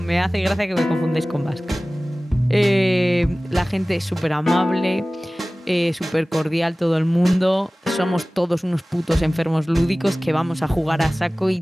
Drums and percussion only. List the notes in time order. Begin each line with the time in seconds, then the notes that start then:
0.45 snare
0.76 brush sweep, snare
1.69 snare
2.62 brush sweep, snare
3.54 snare
4.16 snare
4.47 brush sweep, snare
5.39 snare
6.01 snare
6.32 brush sweep, snare
7.25 snare
7.86 snare
8.18 brush sweep, snare
9.11 snare
9.75 snare
10.06 brush sweep, snare
11.00 snare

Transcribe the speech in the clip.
me hace gracia que me confundéis con vasca. Eh, la gente es súper amable, eh, súper cordial todo el mundo. Somos todos unos putos enfermos lúdicos que vamos a jugar a saco y